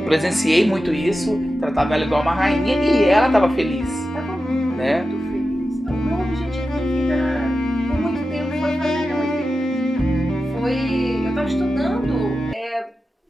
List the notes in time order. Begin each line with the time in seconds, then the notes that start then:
Already playing: F2 G3 D#4
0.31 A3 C4
0.59 F3 F4
0.69 D#3
0.77 F3
0.90 D#4
1.19 C4
1.48 A#3
1.77 C2 A3 D#4
2.08 A#3
2.36 C4 D4
2.65 D4 F4
2.95 D#4
3.22 C4
3.52 A#3 C4
3.81 F2 A#3 D#4
4.40 C4
4.70 A3 F4
5.01 D#4
5.30 C4
5.60 A#3
5.88 C2 A3 D#4
6.20 A#3
6.48 C4
6.70 D4
6.76 C4 F4
7.06 D#4
7.36 A#3 C4
7.65 A#3
7.93 F2 A3 D#4
8.15 D4
8.23 C4
8.52 C4 D#4
8.82 D#4 F4
9.11 D4 D#4
9.41 C4
9.71 A#3
9.99 C2 F3 D#4
10.29 G3
10.58 A#3 C4
10.88 A3 F4
11.17 D#4
11.46 G3 C4
11.76 A#3
12.04 C2 D#3 D#4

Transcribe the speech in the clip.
presenciei muito isso, tratava ela igual uma rainha e ela tava feliz. Tava muito Né? feliz. O meu objetivo de vida era, por muito tempo, foi fazer minha mãe feliz. Foi, eu estava estudando, é,